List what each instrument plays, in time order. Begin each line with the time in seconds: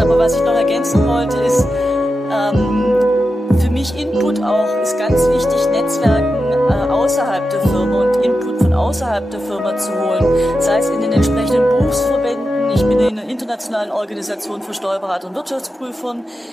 0.00 808-style bass E1, fm electric piano E3 E4 G#4 A#4, soft synth lead B4
0.07 fm electric piano B4
0.33 soft synth lead C#5
0.93 808-style bass C#2, fm electric piano C#3 C#4 G#4, soft synth lead D#5
0.98 fm electric piano C#5
1.04 fm electric piano D#5
1.28 soft synth lead B4
1.59 808-style bass G#1, soft synth lead C#5
2.24 soft synth lead C#5
2.52 808-style bass G#1, fm electric piano G#3 D#4 F#4, soft synth lead B4
2.57 fm electric piano B4
3.50 808-style bass D#2
4.13 808-style bass B1, fm electric piano G#3 D#4 F#4 B4
4.48 soft synth lead D#5
5.09 808-style bass E1, fm electric piano E3 E4 G#4 B4, soft synth lead B4
5.43 soft synth lead C#5
6.03 808-style bass C#2, fm electric piano C#3 C#4 G#4, soft synth lead D#5
6.08 fm electric piano D5
6.15 fm electric piano D#5
6.33 soft synth lead C#5
6.39 soft synth lead B4
6.69 808-style bass G#1, soft synth lead C#5
7.35 soft synth lead C#5
7.63 808-style bass G#1, fm electric piano G#3 D#4 F#4, soft synth lead B4
7.68 fm electric piano A#4
7.74 fm electric piano B4
8.61 808-style bass D#2
9.25 808-style bass B1
9.58 soft synth lead D#5
10.19 808-style bass E1, fm electric piano E3 E4 G#4 B4, soft synth lead B4
10.54 soft synth lead C#5
11.14 808-style bass C#2, fm electric piano C#3 C#4 G#4, soft synth lead D#5
11.19 fm electric piano D#5
11.50 soft synth lead B4
11.80 808-style bass G#1, soft synth lead C#5
12.46 soft synth lead C#5
12.74 808-style bass G#1, fm electric piano G#3 D#4 F#4
12.78 soft synth lead B4, fm electric piano B4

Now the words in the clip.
Aber was ich noch ergänzen wollte, ist, ähm, für mich Input auch ist ganz wichtig, Netzwerken äh, außerhalb der Firma und Input von außerhalb der Firma zu holen. Sei es in den entsprechenden Berufsverbänden. Ich bin in einer internationalen Organisation für Steuerberater und Wirtschaftsprüfern,